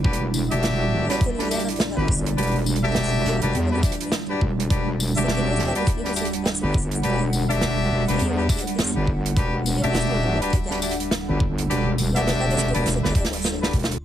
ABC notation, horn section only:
X:1
M:4/4
L:1/16
Q:"Swing 16ths" 1/4=103
K:Em
V:1 name="Horn section"
[DFGB] z2 [DFGe]4 [DFGB] z [DFGB] [DFGe] z2 [DFGB] z2 | [DFGB] z2 [DFGe]4 [DFGB] z [DFGB] [DFGe] z2 [DFGB] z2 | [DFGB] z2 [DFGe]4 [DFGB] z [DFGB] [DFGe] z2 [DFGB] z2 | [DFGB] z2 [DFGe]4 [DFGB] z [DFGB] [DFGe] z2 [DFGB] z2 |
[DFGB] z2 [DFGe]4 [DFGB] z [DFGB] [DFGe] z2 [DFGB] z2 | [DFGB] z2 [DFGe]4 [DFGB] z [DFGB] [DFGe] z2 [DFGB] z2 |]